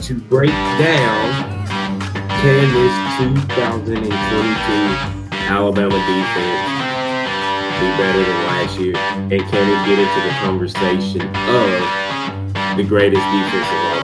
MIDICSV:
0, 0, Header, 1, 2, 480
1, 0, Start_track
1, 0, Tempo, 452830
1, 517, Time_signature, 4, 2, 24, 8
1, 14861, End_track
2, 0, Start_track
2, 0, Title_t, "Distorted electric guitar"
2, 0, Program_c, 0, 30
2, 503, Note_on_c, 0, 43, 84
2, 508, Note_on_c, 0, 55, 101
2, 825, Note_off_c, 0, 43, 0
2, 828, Note_off_c, 0, 55, 0
2, 840, Note_on_c, 0, 46, 90
2, 844, Note_on_c, 0, 58, 90
2, 989, Note_on_c, 0, 55, 100
2, 990, Note_on_c, 0, 43, 86
2, 992, Note_off_c, 0, 46, 0
2, 994, Note_off_c, 0, 58, 0
2, 1309, Note_off_c, 0, 43, 0
2, 1309, Note_off_c, 0, 55, 0
2, 1311, Note_on_c, 0, 49, 90
2, 1311, Note_on_c, 0, 61, 104
2, 1467, Note_off_c, 0, 49, 0
2, 1467, Note_off_c, 0, 61, 0
2, 1474, Note_on_c, 0, 43, 68
2, 1736, Note_off_c, 0, 43, 0
2, 1807, Note_on_c, 0, 43, 86
2, 1813, Note_on_c, 0, 55, 102
2, 1955, Note_off_c, 0, 43, 0
2, 1958, Note_off_c, 0, 55, 0
2, 1966, Note_on_c, 0, 43, 75
2, 2222, Note_off_c, 0, 43, 0
2, 2290, Note_on_c, 0, 43, 75
2, 2411, Note_off_c, 0, 43, 0
2, 2437, Note_on_c, 0, 43, 83
2, 2444, Note_on_c, 0, 55, 103
2, 2753, Note_off_c, 0, 43, 0
2, 2756, Note_off_c, 0, 55, 0
2, 2764, Note_on_c, 0, 46, 91
2, 2769, Note_on_c, 0, 58, 98
2, 2910, Note_on_c, 0, 43, 86
2, 2914, Note_off_c, 0, 46, 0
2, 2916, Note_off_c, 0, 58, 0
2, 2916, Note_on_c, 0, 55, 92
2, 3229, Note_off_c, 0, 43, 0
2, 3232, Note_off_c, 0, 55, 0
2, 3239, Note_on_c, 0, 49, 86
2, 3247, Note_on_c, 0, 61, 98
2, 3390, Note_on_c, 0, 43, 64
2, 3391, Note_off_c, 0, 49, 0
2, 3395, Note_off_c, 0, 61, 0
2, 3654, Note_off_c, 0, 43, 0
2, 3716, Note_on_c, 0, 43, 86
2, 3725, Note_on_c, 0, 55, 100
2, 3865, Note_off_c, 0, 43, 0
2, 3874, Note_off_c, 0, 55, 0
2, 3878, Note_on_c, 0, 43, 79
2, 4137, Note_off_c, 0, 43, 0
2, 4198, Note_on_c, 0, 43, 71
2, 4324, Note_off_c, 0, 43, 0
2, 4352, Note_on_c, 0, 43, 90
2, 4359, Note_on_c, 0, 55, 95
2, 4669, Note_off_c, 0, 43, 0
2, 4672, Note_off_c, 0, 55, 0
2, 4674, Note_on_c, 0, 46, 96
2, 4676, Note_on_c, 0, 58, 96
2, 4828, Note_off_c, 0, 46, 0
2, 4829, Note_off_c, 0, 58, 0
2, 4830, Note_on_c, 0, 55, 109
2, 4833, Note_on_c, 0, 43, 98
2, 5148, Note_off_c, 0, 55, 0
2, 5149, Note_off_c, 0, 43, 0
2, 5157, Note_on_c, 0, 49, 97
2, 5168, Note_on_c, 0, 61, 102
2, 5309, Note_off_c, 0, 49, 0
2, 5310, Note_on_c, 0, 43, 69
2, 5314, Note_off_c, 0, 61, 0
2, 5572, Note_off_c, 0, 43, 0
2, 5641, Note_on_c, 0, 43, 88
2, 5643, Note_on_c, 0, 55, 104
2, 5781, Note_off_c, 0, 43, 0
2, 5792, Note_off_c, 0, 55, 0
2, 5794, Note_on_c, 0, 43, 81
2, 6054, Note_off_c, 0, 43, 0
2, 6103, Note_on_c, 0, 43, 77
2, 6235, Note_off_c, 0, 43, 0
2, 6259, Note_on_c, 0, 43, 88
2, 6262, Note_on_c, 0, 55, 107
2, 6581, Note_off_c, 0, 43, 0
2, 6583, Note_off_c, 0, 55, 0
2, 6583, Note_on_c, 0, 46, 91
2, 6595, Note_on_c, 0, 58, 100
2, 6741, Note_off_c, 0, 46, 0
2, 6741, Note_on_c, 0, 43, 87
2, 6747, Note_off_c, 0, 58, 0
2, 6748, Note_on_c, 0, 55, 88
2, 7061, Note_off_c, 0, 43, 0
2, 7065, Note_off_c, 0, 55, 0
2, 7065, Note_on_c, 0, 49, 97
2, 7072, Note_on_c, 0, 61, 104
2, 7211, Note_off_c, 0, 49, 0
2, 7212, Note_off_c, 0, 61, 0
2, 7215, Note_on_c, 0, 48, 94
2, 7216, Note_on_c, 0, 60, 99
2, 7690, Note_on_c, 0, 43, 92
2, 7693, Note_on_c, 0, 55, 110
2, 7698, Note_off_c, 0, 48, 0
2, 7699, Note_off_c, 0, 60, 0
2, 8161, Note_off_c, 0, 43, 0
2, 8169, Note_off_c, 0, 55, 0
2, 8174, Note_on_c, 0, 43, 92
2, 8182, Note_on_c, 0, 55, 90
2, 8496, Note_on_c, 0, 46, 96
2, 8497, Note_off_c, 0, 43, 0
2, 8499, Note_on_c, 0, 58, 102
2, 8501, Note_off_c, 0, 55, 0
2, 8656, Note_off_c, 0, 46, 0
2, 8658, Note_off_c, 0, 58, 0
2, 8661, Note_on_c, 0, 43, 80
2, 8664, Note_on_c, 0, 55, 99
2, 8980, Note_off_c, 0, 43, 0
2, 8982, Note_off_c, 0, 55, 0
2, 8985, Note_on_c, 0, 49, 91
2, 8991, Note_on_c, 0, 61, 102
2, 9140, Note_off_c, 0, 49, 0
2, 9143, Note_off_c, 0, 61, 0
2, 9145, Note_on_c, 0, 43, 67
2, 9407, Note_off_c, 0, 43, 0
2, 9480, Note_on_c, 0, 43, 91
2, 9483, Note_on_c, 0, 55, 106
2, 9625, Note_off_c, 0, 43, 0
2, 9629, Note_off_c, 0, 55, 0
2, 9638, Note_on_c, 0, 43, 83
2, 9893, Note_off_c, 0, 43, 0
2, 9955, Note_on_c, 0, 43, 73
2, 10078, Note_off_c, 0, 43, 0
2, 10100, Note_on_c, 0, 43, 100
2, 10102, Note_on_c, 0, 55, 104
2, 10420, Note_off_c, 0, 43, 0
2, 10420, Note_off_c, 0, 55, 0
2, 10425, Note_on_c, 0, 46, 91
2, 10432, Note_on_c, 0, 58, 104
2, 10580, Note_off_c, 0, 46, 0
2, 10580, Note_on_c, 0, 43, 88
2, 10583, Note_off_c, 0, 58, 0
2, 10583, Note_on_c, 0, 55, 91
2, 10899, Note_off_c, 0, 43, 0
2, 10901, Note_off_c, 0, 55, 0
2, 10908, Note_on_c, 0, 49, 92
2, 10913, Note_on_c, 0, 61, 104
2, 11061, Note_off_c, 0, 49, 0
2, 11064, Note_off_c, 0, 61, 0
2, 11070, Note_on_c, 0, 43, 73
2, 11329, Note_off_c, 0, 43, 0
2, 11399, Note_on_c, 0, 43, 97
2, 11410, Note_on_c, 0, 55, 98
2, 11547, Note_off_c, 0, 43, 0
2, 11552, Note_off_c, 0, 55, 0
2, 11558, Note_on_c, 0, 43, 83
2, 11813, Note_off_c, 0, 43, 0
2, 11876, Note_on_c, 0, 43, 78
2, 11999, Note_off_c, 0, 43, 0
2, 12025, Note_on_c, 0, 43, 89
2, 12037, Note_on_c, 0, 55, 113
2, 12335, Note_on_c, 0, 46, 88
2, 12342, Note_off_c, 0, 43, 0
2, 12344, Note_on_c, 0, 58, 104
2, 12348, Note_off_c, 0, 55, 0
2, 12495, Note_off_c, 0, 46, 0
2, 12500, Note_off_c, 0, 58, 0
2, 12507, Note_on_c, 0, 43, 91
2, 12510, Note_on_c, 0, 55, 104
2, 12823, Note_off_c, 0, 43, 0
2, 12825, Note_off_c, 0, 55, 0
2, 12825, Note_on_c, 0, 49, 91
2, 12834, Note_on_c, 0, 61, 110
2, 12980, Note_off_c, 0, 49, 0
2, 12980, Note_on_c, 0, 43, 71
2, 12984, Note_off_c, 0, 61, 0
2, 13245, Note_off_c, 0, 43, 0
2, 13315, Note_on_c, 0, 43, 91
2, 13322, Note_on_c, 0, 55, 103
2, 13452, Note_off_c, 0, 43, 0
2, 13465, Note_on_c, 0, 43, 79
2, 13469, Note_off_c, 0, 55, 0
2, 13727, Note_off_c, 0, 43, 0
2, 13778, Note_on_c, 0, 43, 72
2, 13911, Note_off_c, 0, 43, 0
2, 13938, Note_on_c, 0, 43, 90
2, 13943, Note_on_c, 0, 55, 105
2, 14260, Note_off_c, 0, 43, 0
2, 14262, Note_off_c, 0, 55, 0
2, 14273, Note_on_c, 0, 46, 82
2, 14283, Note_on_c, 0, 58, 99
2, 14425, Note_off_c, 0, 46, 0
2, 14431, Note_off_c, 0, 58, 0
2, 14436, Note_on_c, 0, 43, 85
2, 14444, Note_on_c, 0, 55, 97
2, 14750, Note_off_c, 0, 43, 0
2, 14751, Note_on_c, 0, 49, 91
2, 14754, Note_off_c, 0, 55, 0
2, 14764, Note_on_c, 0, 61, 109
2, 14861, Note_off_c, 0, 49, 0
2, 14861, Note_off_c, 0, 61, 0
2, 14861, End_track
0, 0, End_of_file